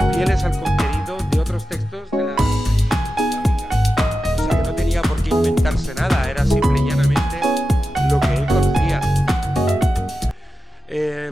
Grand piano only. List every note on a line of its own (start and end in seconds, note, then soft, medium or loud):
0.00 0.62 F#5 loud
0.65 0.77 G#5 medium
0.78 1.55 G#5 medium
2.37 2.88 B5 loud
2.91 3.16 G#5 loud
3.17 3.73 G#5 loud
3.70 3.98 F#5 medium
3.97 4.22 D#5 medium
4.24 4.30 D#5 medium
4.50 5.00 E5 medium
6.62 7.18 B5 loud
7.15 7.40 G#5 loud
7.42 7.97 G#5 loud
7.95 8.23 F#5 loud
8.22 8.50 E5 medium
8.48 8.76 F#5 medium
8.75 9.00 G#5 loud
9.01 9.29 G#5 loud
9.28 9.65 F#5 medium
9.67 9.82 E5 medium
9.81 10.31 F#5 medium